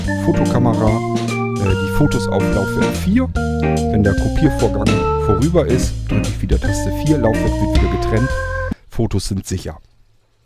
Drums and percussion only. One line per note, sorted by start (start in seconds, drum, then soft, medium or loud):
0.04 kick soft
0.04 open hi-hat soft
0.45 closed hi-hat medium
0.73 open hi-hat soft
0.87 kick soft
0.87 open hi-hat soft
1.15 snare soft
1.28 cross-stick medium
1.28 closed hi-hat soft
1.56 open hi-hat soft
1.70 kick soft
1.70 open hi-hat soft
2.11 closed hi-hat medium
2.40 open hi-hat soft
2.52 kick soft
2.52 open hi-hat soft
2.81 snare medium
2.94 cross-stick medium
2.94 closed hi-hat soft
3.35 kick soft
3.35 open hi-hat soft
3.76 closed hi-hat soft
4.05 open hi-hat soft
4.18 kick soft
4.18 open hi-hat soft
4.59 cross-stick medium
4.59 closed hi-hat medium
4.86 snare medium
4.86 ride medium
5.42 closed hi-hat medium
5.69 open hi-hat soft
5.83 kick soft
5.83 open hi-hat soft
6.24 cross-stick medium
6.24 closed hi-hat medium
6.52 kick soft
6.52 open hi-hat soft
6.65 kick soft
6.65 open hi-hat soft
7.06 closed hi-hat medium
7.34 open hi-hat soft
7.47 kick soft
7.47 open hi-hat soft
7.75 kick medium
7.75 ride medium
8.16 open hi-hat soft
8.30 kick soft
8.30 open hi-hat soft